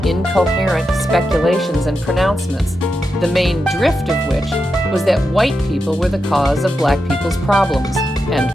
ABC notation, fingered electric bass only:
X:1
M:4/4
L:1/16
Q:"Swing 16ths" 1/4=140
K:F
V:1 name="Fingered electric bass" clef=bass
F,,3 F,,2 C,,3 C,,3 D,,2 F,3 | B,,,3 B,,,2 F,,3 F,,3 G,,,2 A,,,3 | G,,,3 G,,,2 D,,3 D,,3 F,,,2 G,,3 | C,,3 C,,2 G,,3 G,,3 A,,,2 C,3 |
F,,3 F,,2 C,,3 C,,3 D,,2 B,,,3 |]